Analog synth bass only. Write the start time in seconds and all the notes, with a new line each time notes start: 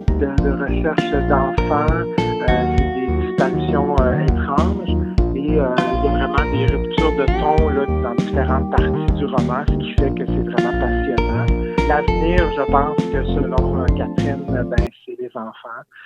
0.08 D2
0.38 A#1
0.68 A#1
1.13 A#1
1.28 A#1
1.58 A#1
1.73 A#2
1.88 A#1
2.18 A#1
2.48 D#2
3.08 D#2
3.53 D#2
3.68 D#2
3.98 D#2
4.13 D#3
4.28 D#2
4.58 D#2
4.88 D#2
5.18 A#1
5.48 A#1
5.93 A#1
6.08 A#1
6.38 A#1
6.53 A#2
6.68 A#1
6.98 A#1
7.28 A1
7.58 D#2
7.88 D#2
8.33 D#2
8.48 D#2
8.78 D#2
8.93 D#3
9.08 D#2
9.38 D#2
9.68 D2
9.98 A#1
10.28 A#1
10.73 A#1
10.88 A#1
11.18 A#1
11.33 A#2
11.48 A#1
11.78 A#1
12.08 F1
12.68 F1
13.13 F1
13.28 F1
13.58 F1
13.73 F2
13.88 F1
14.18 A1
14.48 A1
14.78 D#2